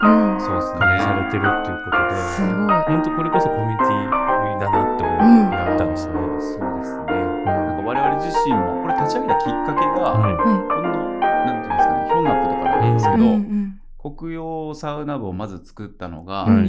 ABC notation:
X:1
M:4/4
L:1/16
Q:"Swing" 1/4=128
K:Eb
V:1 name="Grand piano"
[ec'e']6 [ff']6 [^fe'^f']4 | [fd'f']6 [ebe']6 [Bgb]4 | [cc']2 [dd']2 [cgc']3 b [=A=a]2 [_A_a]2 [Gg]2 [Ff]2 | [EBe]12 [FBf]3 [Geg]- |
[Geg]3 a [Gg]2 [Bb]2 [=Af=a]3 g [Aa]2 [Bgb]2- | [Bgb]2 [cac']4 [dd']2 [cc']2 [dd']2 [Fdf]3 [Geg]- | [Geg]3 a [Gg]2 [Bb]2 [Afa]3 g [Aa]2 [Bgb]2 |]
V:2 name="Grand piano" clef=bass
[A,,,A,,]4 [E,CE]4 [=A,,,=A,,]4 [=A,CE]4 | [B,,,B,,]4 [A,B,D]4 [E,,E,]4 [G,B,E]4 | [C,,C,]4 [G,CE]4 [=B,,,=B,,=A,=B,^D]4 [_B,,,_B,,_A,_C=D]4 | [E,,E,]4 [D,,D,]4 [C,,C,]4 [D,,D,]4 |
[E,,E,]4 [G,B,E]4 [F,,,F,,]4 [F,=A,E]4 | [B,,D]4 [A,,C]4 [G,,B,]4 [F,,A,]4 | [E,,,E,,]4 [G,B,E]4 [F,,,F,,]4 [F,B,D]4 |]